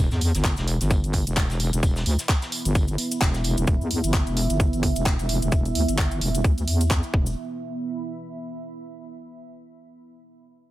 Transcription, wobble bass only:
0.12 0.33 E2 medium
0.35 0.56 G1 medium
0.58 0.79 E1 medium
0.81 1.25 G1 medium
1.27 1.71 E1 medium
1.73 1.81 E1 medium
1.83 2.04 E1 loud
2.06 2.17 D2 medium
2.65 2.97 G1 medium
3.21 3.56 E1 medium
3.58 3.66 E1 medium
3.68 3.79 E1 loud
3.81 4.02 E2 medium
4.04 4.25 G1 loud
4.27 4.48 E1 medium
4.50 4.94 G1 medium
4.96 5.40 E1 loud
5.42 5.51 E1 medium
5.52 5.74 E1 loud
5.75 5.86 D2 medium
5.88 6.20 G1 medium
6.21 6.43 E1 medium
6.44 6.66 D2 loud
6.67 7.02 E2 medium
7.14 7.35 E1 loud

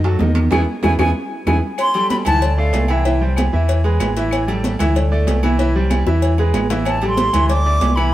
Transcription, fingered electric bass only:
0.00 0.16 F#2 medium
0.20 0.50 E2 medium
0.51 0.64 E2 loud
0.83 0.95 E2 loud
0.99 1.11 E2 loud
1.46 1.59 E2 medium
2.26 2.71 D2 medium
2.73 3.47 C2 loud
3.53 3.97 E2 medium
4.01 4.74 A1 loud
4.80 5.24 D2 loud
5.28 6.01 C2 medium
6.06 6.51 E2 medium
6.54 7.28 A1 loud
7.33 7.78 D2 loud
7.81 8.14 C2 loud

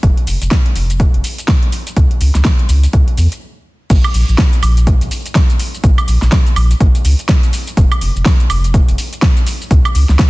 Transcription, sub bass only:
0.03 0.12 F1 loud
0.27 0.37 F1 loud
0.42 0.48 F1 medium
0.76 1.06 F1 loud
1.14 1.21 F1 medium
1.97 2.06 C#2 loud
2.21 2.30 C#2 loud
2.35 2.42 C#2 medium
2.69 2.87 C#2 loud
2.93 3.03 C#2 loud
3.18 3.27 E2 loud
3.90 4.00 A#1 loud
4.14 4.24 A#1 loud
4.29 4.35 A#1 medium
4.63 4.93 A#1 loud
5.01 5.08 A#1 medium
5.84 5.93 A#1 loud
6.08 6.17 A#1 loud
6.22 6.29 A#1 medium
6.56 6.74 A#1 loud
6.80 6.90 A#1 loud
7.05 7.14 C#2 loud
7.77 7.87 F1 loud
8.01 8.11 F1 loud
8.16 8.22 F1 medium
8.50 8.80 F1 loud
8.88 8.95 F1 medium
9.71 9.80 C#2 loud
9.95 10.04 C#2 loud
10.09 10.16 C#2 medium

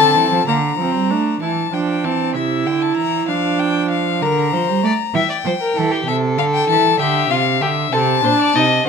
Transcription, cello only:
0.00 0.17 D3 medium
0.16 0.31 E3 medium
0.31 0.47 F3 medium
0.47 0.77 D3 medium
0.79 0.96 F3 medium
0.94 1.12 G3 medium
1.10 1.41 A3 medium
1.41 1.72 E3 medium
1.72 2.06 F3 medium
2.04 2.37 E3 medium
2.35 2.68 C3 medium
2.66 2.97 D3 medium
2.97 3.28 E3 medium
3.28 4.23 F3 medium
4.22 4.54 D3 medium
4.53 4.70 F3 medium
4.68 4.82 G3 medium
4.83 4.91 A3 medium
5.14 5.22 E3 medium
5.45 5.53 F3 medium
5.76 6.06 E3 medium
6.07 6.39 C3 medium
6.38 6.68 D3 medium
6.69 6.99 E3 medium
7.00 7.30 D3 medium
7.30 7.62 C3 medium
7.61 7.92 D3 medium
7.92 8.23 C3 medium
8.24 8.32 A#2 medium
8.55 8.86 C3 medium

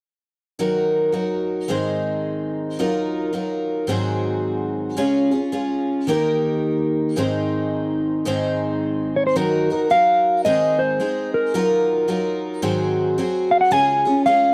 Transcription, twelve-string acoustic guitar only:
0.59 1.14 D#3 medium
0.59 1.11 F#3 soft
0.59 1.13 D#4 soft
0.59 1.12 F#4 medium
0.59 1.13 A#4 medium
1.12 1.68 F#3 soft
1.12 1.69 D#4 soft
1.12 1.69 F#4 soft
1.12 1.69 A#4 soft
1.68 2.78 G#2 medium
1.68 2.78 D#3 medium
1.68 2.78 G#3 medium
1.68 2.79 C4 medium
1.68 2.78 D#4 medium
1.68 2.79 C5 medium
2.79 3.31 F#3 medium
2.79 3.32 D#4 medium
2.79 3.32 F4 medium
2.79 3.33 A#4 medium
3.33 3.87 F#3 soft
3.33 3.88 D#4 soft
3.33 3.88 F4 soft
3.33 3.89 A#4 soft
3.87 4.97 G#2 medium
3.87 4.96 D#3 medium
3.87 4.97 F#3 medium
3.87 4.97 C4 medium
3.87 4.97 F#4 medium
3.87 4.97 G#4 medium
4.97 5.31 C#3 medium
4.97 5.31 G#3 medium
4.97 5.31 C#4 medium
4.97 5.31 F4 medium
4.97 5.30 G#4 medium
5.31 5.51 C#4 soft
5.31 5.52 F4 soft
5.31 5.52 G#4 soft
5.52 6.07 G#3 soft
5.52 6.07 C#4 soft
5.52 6.07 F4 soft
5.52 6.08 G#4 soft
6.07 7.16 D#3 medium
6.07 7.17 A#3 medium
6.07 7.17 D#4 medium
6.07 7.17 G4 medium
6.07 7.18 A#4 medium
7.16 8.24 G#2 medium
7.16 8.25 D#3 medium
7.16 8.26 G#3 medium
7.16 8.26 C4 medium
7.16 8.26 D#4 medium
7.16 8.26 C5 medium
8.25 9.35 G#2 medium
8.25 9.34 D#3 medium
8.25 9.35 G#3 medium
8.25 9.36 C4 medium
8.25 9.35 D#4 medium
8.25 9.36 C5 medium
9.35 9.69 D#3 medium
9.35 9.69 F#3 medium
9.35 9.69 D#4 medium
9.35 9.69 F#4 medium
9.35 9.69 A#4 medium
9.70 9.89 D#4 soft
9.70 9.90 F#4 soft
9.70 9.90 A#4 soft
9.90 10.44 F#3 soft
9.90 10.45 D#4 soft
9.90 10.45 F#4 soft
9.90 10.45 A#4 soft
10.45 10.99 G#2 medium
10.45 11.00 D#3 medium
10.45 10.98 G#3 medium
10.45 10.99 C4 medium
10.45 11.00 D#4 medium
10.45 11.00 G#4 medium
11.00 11.54 G#3 soft
11.00 11.54 C4 soft
11.00 11.54 D#4 soft
11.00 11.55 G#4 soft
11.54 12.07 F#3 medium
11.54 12.07 D#4 medium
11.54 12.08 F4 medium
11.54 12.09 A#4 medium
12.08 12.62 F#3 soft
12.08 12.62 D#4 soft
12.08 12.62 F4 medium
12.08 12.63 A#4 soft
12.62 13.17 G#2 medium
12.62 13.17 D#3 medium
12.62 13.16 F#3 medium
12.62 13.17 C4 medium
12.62 13.17 F#4 medium
12.62 13.18 G#4 medium
13.18 13.71 F#3 soft
13.18 13.71 C4 soft
13.18 13.71 F#4 soft
13.18 13.71 G#4 medium
13.71 14.05 C#3 medium
13.71 14.05 G#3 medium
13.71 14.05 C#4 medium
13.71 14.05 F4 medium
13.71 14.04 G#4 medium
14.05 14.25 C#4 soft
14.05 14.26 F4 soft
14.05 14.26 G#4 soft
14.26 14.53 G#3 soft
14.26 14.53 C#4 soft
14.26 14.53 F4 soft
14.26 14.53 G#4 soft

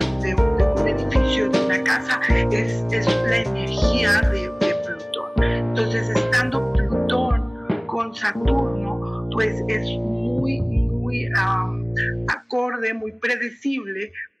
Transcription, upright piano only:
0.38 0.60 A#4 medium
0.60 1.17 D5 medium
1.16 1.55 C5 medium
1.53 2.10 A#4 medium
1.53 2.26 D5 loud
2.30 3.09 A#4 medium
3.07 3.74 C5 loud
3.77 3.84 D#5 medium
3.84 4.60 D5 loud
4.61 5.40 D5 medium
5.38 6.11 A#4 medium
6.15 6.54 C5 medium
6.54 8.03 A#4 medium
8.48 13.00 A#4 medium

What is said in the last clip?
de, un edificio, de una casa, es, es la energía de, Plutón. Entonces, estando Plutón con Saturno, pues es muy, muy acorde, muy predecible